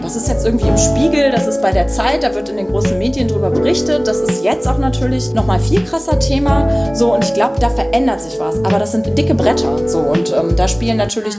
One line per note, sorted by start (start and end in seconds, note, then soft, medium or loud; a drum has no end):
0.00 0.61 B3 medium
0.00 0.62 D4 medium
0.00 0.62 F#4 medium
0.00 0.63 G#4 medium
0.23 0.47 F#1 medium
0.23 0.27 D5 medium
0.23 kick medium
0.23 closed hi-hat medium
0.28 0.61 C#5 medium
0.62 0.97 F#1 loud
0.62 3.51 A3 medium
0.62 3.52 C#4 medium
0.62 1.02 E5 loud
0.62 kick loud
0.62 crash medium
0.62 shaker medium
0.66 3.53 E4 medium
0.66 3.54 G#5 medium
0.86 shaker soft
1.00 1.30 D5 loud
1.00 closed hi-hat medium
1.00 shaker soft
1.33 1.37 C5 medium
1.33 finger snap medium
1.33 snare loud
1.33 shaker medium
1.39 1.68 C#5 loud
1.59 shaker soft
1.69 1.74 C#5 medium
1.69 kick medium
1.69 closed hi-hat medium
1.69 shaker soft
1.75 2.49 B4 medium
2.09 shaker medium
2.33 shaker soft
2.46 2.85 A4 medium
2.46 closed hi-hat medium
2.46 shaker soft
2.69 2.83 A1 medium
2.82 3.16 F#1 medium
2.82 3.21 C#5 medium
2.82 finger snap medium
2.82 snare loud
2.82 shaker medium
3.05 shaker soft
3.18 3.56 F#1 medium
3.18 3.58 A4 medium
3.18 closed hi-hat medium
3.18 shaker soft
3.52 6.42 B3 medium
3.52 6.43 D4 medium
3.52 shaker medium
3.56 4.25 E1 loud
3.56 6.45 F#4 medium
3.56 6.46 A4 medium
3.56 4.99 B4 medium
3.78 shaker soft
3.92 closed hi-hat medium
3.92 shaker medium
4.28 finger snap loud
4.28 snare loud
4.28 shaker medium
4.51 muted upright bass stroke soft
4.51 shaker soft
4.64 5.34 A1 medium
4.64 kick loud
4.64 closed hi-hat medium
4.64 shaker soft
5.01 shaker medium
5.25 shaker soft
5.37 5.72 G#1 medium
5.37 kick medium
5.37 closed hi-hat medium
5.37 shaker soft
5.74 finger snap medium
5.74 snare loud
5.74 shaker medium
5.97 shaker soft
6.08 6.33 F#1 medium
6.08 6.13 C5 medium
6.08 kick medium
6.08 closed hi-hat medium
6.08 shaker soft
6.13 6.50 C#5 medium
6.46 6.82 F#1 loud
6.46 9.37 C#3 medium
6.46 9.36 A3 medium
6.46 6.87 E5 loud
6.46 kick loud
6.46 shaker medium
6.51 9.38 E4 medium
6.51 9.39 G#5 medium
6.71 shaker soft
6.85 7.23 D5 medium
6.85 closed hi-hat medium
6.85 shaker medium
7.21 7.60 C#5 loud
7.21 finger snap loud
7.21 snare loud
7.21 shaker medium
7.44 shaker soft
7.57 8.34 B4 medium
7.57 kick medium
7.57 closed hi-hat medium
7.57 shaker soft
7.94 shaker medium
8.18 shaker soft
8.31 8.69 A4 medium
8.31 closed hi-hat medium
8.31 shaker soft
8.54 8.68 A1 medium
8.67 9.02 F#1 medium
8.67 9.02 C#5 medium
8.67 finger snap loud
8.67 snare loud
8.67 shaker medium
8.90 shaker soft
9.04 9.41 F#1 medium
9.04 9.19 A4 medium
9.04 closed hi-hat medium
9.04 shaker soft
9.37 11.09 B3 medium
9.37 9.42 C#5 medium
9.37 shaker medium
9.41 10.10 E1 loud
9.41 11.09 D4 medium
9.41 11.09 F#4 medium
9.41 10.84 B4 medium
9.46 11.09 A4 medium
9.64 shaker soft
9.77 closed hi-hat medium
9.77 shaker medium
10.14 finger snap medium
10.14 snare loud
10.14 shaker medium
10.37 muted upright bass stroke soft
10.37 shaker soft
10.49 11.09 A1 medium
10.49 kick medium
10.49 closed hi-hat medium
10.49 shaker soft
10.73 shaker soft
10.87 shaker medium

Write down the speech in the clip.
Das ist jetzt irgendwie im Spiegel, das ist bei der Zeit, da wird in den großen Medien drüber berichtet. Das ist jetzt auch natürlich nochmal viel krasser Thema. So, und ich glaube, da verändert sich was. Aber das sind dicke Bretter. So, und ähm, da spielen natürlich